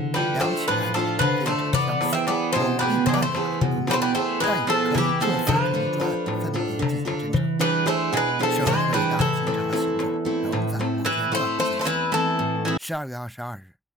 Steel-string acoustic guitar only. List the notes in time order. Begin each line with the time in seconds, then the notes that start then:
Already playing: D3
0.16 D4 F4 A4
0.42 D4 F4 A4
0.69 A2
0.95 D4 F4 A4
1.21 D3
1.48 D4 F4 A4
1.75 E3
2.01 B3 E4 G#4
2.28 B3 E4 G#4
2.56 B2
2.82 B3 E4 G#4
3.09 E3
3.36 B3 E4 G#4
3.61 B2
3.87 B3 E4 G#4
4.15 B3 E4 G#4
4.41 B2
4.67 B3 E4 G#4
4.95 E3
5.20 B3 E4 G#4
5.47 D3
5.74 D4 F4 A4
6.00 D4 F4 A4
6.26 A2
6.54 D4 F4 A4
6.79 D3
7.05 D4 F4 A4
7.33 E3
7.59 D4 E4 G#4
7.86 D4 E4 G#4
8.13 B2
8.39 D4 E4 G#4
8.66 E3
8.93 D4 E4 G#4
9.20 A2
9.47 A3 C4 E4
9.73 A3 C4 E4
10.00 E2
10.25 A3 C4 E4
10.52 A2
10.79 A3 C4 E4
11.07 A2
11.32 A3 C4 E4
11.59 A3 C4 E4
11.86 E2
12.12 A3 C4 E4
12.39 A2
12.65 A3 C4 E4